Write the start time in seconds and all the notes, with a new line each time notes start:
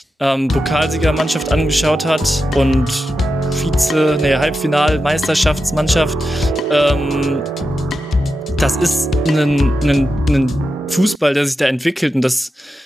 0.49 E1 E3 B3 D4 G4, kick, closed hi-hat
0.53 A4 F#5
0.82 closed hi-hat
1.03 E3 B3 D4 G4, kick, closed hi-hat
1.08 A4 F#5
1.17 cross-stick, closed hi-hat
1.40 muted upright bass stroke, cross-stick
1.49 G1, kick, closed hi-hat
1.72 closed hi-hat
1.84 B4 G5, closed hi-hat
2.07 C#5 A5, closed hi-hat
2.18 F#1 D5 B5, closed hi-hat
2.39 F#5 D6, closed hi-hat
2.50 C#3 C#4 A4 B4, cross-stick, closed hi-hat
2.55 C#2 F5
2.73 A1, kick
2.87 closed hi-hat
3.07 G1, closed hi-hat
3.17 F#1 F#3 F#4 A4 C#5, kick, closed hi-hat
3.22 E5
3.42 closed hi-hat
3.52 closed hi-hat
3.72 F#3 F#4 A4 C#5, kick, closed hi-hat
3.76 E5
3.87 cross-stick, closed hi-hat
4.08 muted upright bass stroke, closed hi-hat
4.19 E1 F#3 F#4 A4 C#5, closed hi-hat
4.23 F#5
4.42 closed hi-hat
4.54 closed hi-hat
4.77 closed hi-hat
4.88 G1, kick, closed hi-hat
5.09 closed hi-hat
5.22 cross-stick, closed hi-hat
5.42 F#1, kick, closed hi-hat
5.57 F1, closed hi-hat
5.77 closed hi-hat
5.88 E1 E3 E4 F#4 G4 A4 D5, kick, closed hi-hat
6.21 closed hi-hat
6.42 E3 E4 F#4 G4 A4, kick, closed hi-hat
6.46 E5
6.56 cross-stick, closed hi-hat
6.79 muted upright bass stroke, cross-stick
6.87 G1 E3 E4 F#4, kick, closed hi-hat
6.92 G4 A4 C#5
7.10 E3 E4 F#4 G4 A4, closed hi-hat
7.14 D5
7.23 closed hi-hat
7.46 closed hi-hat
7.57 F#1, closed hi-hat
7.78 closed hi-hat
7.91 muted upright bass stroke, cross-stick, closed hi-hat
8.11 C#2, kick, closed hi-hat
8.26 closed hi-hat
8.46 D#2, closed hi-hat
8.57 D2 D3 D4 E4 F#4, kick, closed hi-hat
8.62 C#5
8.81 closed hi-hat
8.91 closed hi-hat
9.12 D3 D4 E4 F#4, kick, closed hi-hat
9.17 D5
9.26 cross-stick, closed hi-hat
9.49 muted upright bass stroke
9.58 B1 D3 D4 E4 F#4, kick, closed hi-hat
9.62 C#5
9.81 closed hi-hat
9.94 A1, closed hi-hat
10.17 D2
10.27 kick, closed hi-hat
10.48 C#2, closed hi-hat
10.59 F3 C4 D#4 G4 G#4
10.63 A#4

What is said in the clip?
ähm, Pokalsiegermannschaft angeschaut hat und Vize, nee, Halbfinal, Meisterschaftsmannschaft, ähm, das ist ein, ein, ein Fußball, der sich da entwickelt und das,